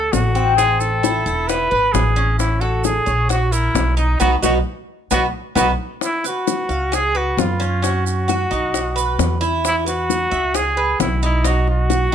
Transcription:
Already playing: A4
0.12 A1 F#4, high bongo, low bongo, maracas
0.35 C4, high bongo, maracas
0.56 C4 G#4, high bongo, maracas
0.80 A4, high bongo, maracas
1.03 E4, high bongo, maracas
1.26 E1 E4, high bongo, maracas
1.48 B4, high bongo, maracas
1.71 G#1 B4
1.92 A1 G#4, high bongo, low bongo, maracas
2.16 C#4, high bongo, maracas
2.38 E4, high bongo, maracas
2.60 F#4 A4, high bongo
2.84 G#4, high bongo, maracas
3.06 A#1 C#5, high bongo, maracas
3.29 F#4, high bongo, maracas
3.52 E4 A#4, maracas
3.75 B1, high bongo, low bongo, maracas
3.97 D#4, high bongo, maracas
4.20 B1 B3 D#4 F#4, high bongo, maracas
4.42 B1 B3 D#4 F#4, high bongo, maracas
5.11 B1 B3 D#4 F#4, high bongo, maracas
5.55 B1 B3 D#4 F#4, high bongo, maracas
6.01 E4, high bongo, maracas
6.24 F#4 B4, high bongo, maracas
6.48 high bongo, maracas
6.69 C#2 F5, high bongo, maracas
6.92 G#4, high bongo, maracas
7.15 F#4 B4
7.37 F#2 F4, high bongo, low bongo, maracas
7.60 C#4, high bongo, maracas
7.82 C#4 F#4, high bongo, maracas
8.06 F#4, high bongo, maracas
8.28 F#4, high bongo, maracas
8.51 B1 D#4, high bongo, maracas
8.74 high bongo, maracas
8.96 B4, maracas
9.19 E2, high bongo, low bongo, maracas
9.41 E4, high bongo, maracas
9.65 E4, high bongo, maracas
9.86 F#4 B4, high bongo, maracas
10.10 high bongo, maracas
10.31 C#2 E5, high bongo, maracas
10.54 G#4, high bongo, maracas
10.77 B4
11.00 B1 E4, high bongo, low bongo, maracas
11.23 D#4 E4, high bongo, maracas
11.44 D#4 F#4, high bongo, maracas
11.68 F#4, high bongo
11.90 F#4, high bongo, maracas

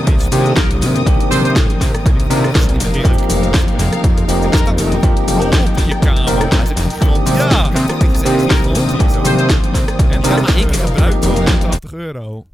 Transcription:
Already playing: D#3 A#3 C4 D4 G4 A#4 D#6
0.07 C2, kick, closed hi-hat, tambourine, cabasa
0.20 closed hi-hat, tambourine, cabasa
0.31 C3 D#3 A#3 C4 D4 G4, open hi-hat, tambourine, cabasa
0.45 tambourine, cabasa
0.56 C2 A#4, kick, snare, closed hi-hat, tambourine, high conga, cabasa
0.71 closed hi-hat, cabasa
0.81 C3, open hi-hat, tambourine, high conga, cabasa
0.95 closed hi-hat, tambourine, low conga, cabasa
1.06 C2 D#3 A#3 C4 D4 G4, kick, closed hi-hat, tambourine, cabasa
1.20 C3, closed hi-hat, cabasa
1.31 C3 C5, open hi-hat, tambourine, high conga, cabasa
1.44 C5, closed hi-hat, tambourine, cabasa
1.56 C2, kick, snare, closed hi-hat, tambourine, cabasa
1.68 closed hi-hat, high conga, cabasa
1.81 C3, kick, snare, open hi-hat, tambourine, cabasa
1.95 cross-stick, closed hi-hat, tambourine, cabasa
2.06 C2, kick, closed hi-hat, tambourine, cabasa
2.19 closed hi-hat, tambourine, cabasa
2.30 C3 D#3 A#3 C4 D4 A#4, open hi-hat, tambourine, cabasa
2.44 cross-stick, tambourine, cabasa
2.55 C2, kick, snare, closed hi-hat, tambourine, high conga, cabasa
2.69 closed hi-hat, cabasa
2.80 F1 D#4 F5, open hi-hat, tambourine, high conga, cabasa
2.93 closed hi-hat, tambourine, cabasa
3.04 F2 F3 A#3 C4 D#4 G4, kick, closed hi-hat, tambourine, cabasa
3.18 closed hi-hat, cabasa
3.29 F1, open hi-hat, tambourine, high conga, cabasa
3.43 closed hi-hat, tambourine, cabasa
3.54 F2, kick, snare, closed hi-hat, tambourine, cabasa
3.67 closed hi-hat, high conga, cabasa
3.79 F1, open hi-hat, tambourine, cabasa
3.93 cross-stick, closed hi-hat, tambourine, cabasa
4.04 F2, kick, closed hi-hat, tambourine, cabasa
4.17 closed hi-hat, tambourine, cabasa
4.28 F1 F3 A#3 C4 D#4 G4, open hi-hat, tambourine, cabasa
4.42 tambourine, cabasa
4.53 F2 A#4, kick, snare, closed hi-hat, tambourine, high conga, cabasa
4.67 closed hi-hat, cabasa
4.78 F1 G5, open hi-hat, tambourine, high conga, cabasa
4.92 closed hi-hat, tambourine, low conga, cabasa
5.02 F2 F3 A#3 C4 D#4 G4, kick, closed hi-hat, tambourine, cabasa
5.16 F1, closed hi-hat, tambourine, cabasa
5.27 F1, open hi-hat, tambourine, high conga, cabasa
5.41 closed hi-hat, tambourine, cabasa
5.52 F2, kick, snare, closed hi-hat, tambourine, cabasa
5.66 closed hi-hat, high conga, cabasa
5.77 F1, kick, snare, open hi-hat, tambourine, cabasa
5.91 cross-stick, closed hi-hat, tambourine, cabasa
6.02 F2, kick, closed hi-hat, tambourine, cabasa
6.15 F1, closed hi-hat, tambourine, cabasa
6.27 F1 F3 A#3 C4 D#4 A#4, open hi-hat, tambourine, cabasa
6.41 cross-stick, closed hi-hat, tambourine, cabasa
6.52 F2, kick, snare, closed hi-hat, tambourine, high conga, cabasa
6.66 closed hi-hat, cabasa
6.76 F1, open hi-hat, tambourine, high conga, cabasa
6.90 closed hi-hat, tambourine, cabasa
7.01 C2 D#3 A#3 C4 D4 G4 D#6, kick, closed hi-hat, tambourine, cabasa
7.15 closed hi-hat, cabasa
7.26 C3, open hi-hat, tambourine, high conga, cabasa
7.40 closed hi-hat, tambourine, cabasa
7.51 C2, kick, snare, closed hi-hat, cabasa
7.64 closed hi-hat, high conga, cabasa
7.75 C3, open hi-hat, tambourine, cabasa
7.89 cross-stick, closed hi-hat, tambourine, cabasa
8.01 C2, kick, closed hi-hat, cabasa
8.15 closed hi-hat, tambourine, cabasa
8.25 C3 D#3 A#3 C4 D4 G4, open hi-hat, tambourine, cabasa
8.38 tambourine, cabasa
8.50 C2 A#4, kick, snare, closed hi-hat, tambourine, high conga, cabasa
8.64 closed hi-hat, cabasa
8.74 C3, open hi-hat, tambourine, high conga, cabasa
8.88 closed hi-hat, tambourine, low conga, cabasa
8.99 C2 D#3 A#3 C4 D4 G4 C5, kick, closed hi-hat, tambourine, cabasa
9.13 C3, closed hi-hat, cabasa
9.24 C3 C5, open hi-hat, tambourine, high conga, cabasa
9.38 C5, closed hi-hat, tambourine, cabasa
9.49 C2, kick, snare, closed hi-hat, cabasa
9.63 closed hi-hat, high conga, cabasa
9.74 C3, kick, snare, open hi-hat, tambourine, cabasa
9.88 cross-stick, closed hi-hat, tambourine, cabasa
9.99 C2, kick, closed hi-hat, tambourine, cabasa
10.13 closed hi-hat, tambourine, cabasa
10.23 C3 D#3 A#3 C4 D4 A#4, open hi-hat, tambourine, cabasa
10.37 cross-stick, tambourine, cabasa
10.48 C2, kick, snare, closed hi-hat, tambourine, high conga, cabasa
10.62 closed hi-hat, cabasa
10.73 F1 D#4 A#4 F5, open hi-hat, tambourine, high conga, cabasa
10.87 closed hi-hat, tambourine, cabasa
10.97 F2 F3 A#3 C4 D#4 G4, kick, closed hi-hat, tambourine, cabasa
11.12 closed hi-hat, cabasa
11.23 F1, open hi-hat, tambourine, high conga, cabasa
11.36 closed hi-hat, tambourine, cabasa
11.47 F2, kick, snare, closed hi-hat, tambourine, cabasa
11.61 closed hi-hat, high conga, cabasa
11.72 F1, open hi-hat, tambourine, cabasa

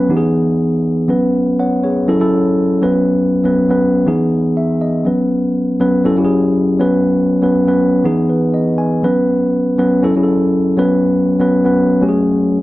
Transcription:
Already playing: F#3 B3 C#4 B4
0.09 E3 B3 D#4 G4
0.17 G#4
1.08 F#3 B3 C#4 B4
1.59 C#5 F#5
1.83 G#4 C#5
2.08 F#3 C#4 E4 A4
2.20 F#3 C#4 E4 A4
2.82 F#3 B3 C#4 B4
3.44 F#3 B3 C#4 B4
3.70 F#3 B3 C#4 B4
4.06 E3 B3 D#4 G#4
4.57 E5
4.81 D#5
5.05 F#3 B3 C#4 B4
5.80 F#3 B3 C#4 B4
6.04 F#3 C#4 E4 A4
6.17 F#3 C#4 E4 G4
6.25 G#4
6.79 F#3 B3 C#4 B4
7.42 F#3 B3 C#4 B4
7.67 F#3 B3 C#4 B4
8.04 E3 B3 D#4 G#4
8.30 B4
8.54 D#5
8.78 G#5
9.03 F#3 B3 C#4 B4
9.78 F#3 B3 C#4 B4
10.03 F#3 C#4 E4 A4
10.16 F#3 C#4 E4 G#4
10.23 A4
10.77 F#3 B3 C#4 B4
11.40 F#3 B3 C#4 B4
11.64 F#3 B3 C#4 B4
12.01 F#3 A3 C#4 G4
12.08 G#4

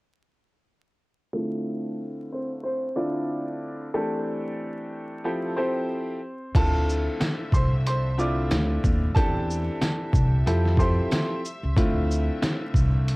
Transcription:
1.33 D3 A3 C4 E4 F4 A4
2.32 C4 C5
2.63 C4 C5
2.96 D3 A3 C4 D4 E4 F4 D5
3.94 E3 A3 C4 D4 G4 A4
5.24 F3 C4 E4 G4 A4
5.57 F3 C4 E4 G4 A4 C5
6.54 D2 D3 F3 A3 C4 E4 F4 A4 E5 A5, kick, closed hi-hat, crash
6.89 shaker
7.21 snare, closed hi-hat, tambourine
7.52 C2 C5 C6, kick, shaker
7.86 C5 C6, closed hi-hat
8.17 D3 A3 C4 E4 F4 D5 D6, shaker
8.51 D2, snare, closed hi-hat, tambourine
8.84 D#2, kick, shaker
9.15 E2 C3 E3 G3 C4 D4 G4 A4 E5 A5, kick, closed hi-hat
9.50 shaker
9.81 snare, closed hi-hat, tambourine
10.13 C2, kick, shaker
10.46 F2 F3 A3 C4 E4 G4 A4, closed hi-hat
10.66 snare
10.77 F3 C4 E4 G4 A4 C5 C6, kick, shaker
11.11 snare, closed hi-hat, tambourine
11.45 shaker
11.63 C#2
11.77 D2 D3 F3 A3 C4 E4 F4, kick, closed hi-hat
12.11 shaker
12.42 snare, closed hi-hat, tambourine
12.74 C2, kick, shaker
13.08 closed hi-hat

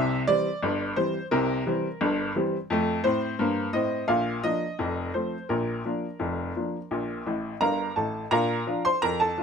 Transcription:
Already playing: C2 C3 E5
0.27 E3 G3 C4 D5
0.63 G1 G2
0.96 E3 G3 C4 C5
1.31 C2 C3 A#4
1.67 E3 G3 C4
2.01 G1 G2
2.36 E3 G3 C4
2.70 F2 A3
3.04 A2 C4 C5
3.39 G2 A#3
3.73 A2 C4 D#5
4.08 A#1 A#2 F5
4.43 F3 A#3 D4 D#5
4.79 F1 F2
5.14 F3 A3 C4 C5
5.49 A#1 A#2 A#4
5.85 F3 A#3 D4
6.19 F1 F2
6.56 F3 A#3 D4
6.91 A#1 A#2
7.27 A1 A2
7.61 G1 G2 A#4 F5 A#5
7.96 A1 A2 A4 A5
8.31 A#2 D4 A#4 F5 A#5
8.67 F3 D4 F4
8.85 C5 C6
9.02 F2 A#4 A#5
9.20 A4 A5
9.38 F3 D4 F4

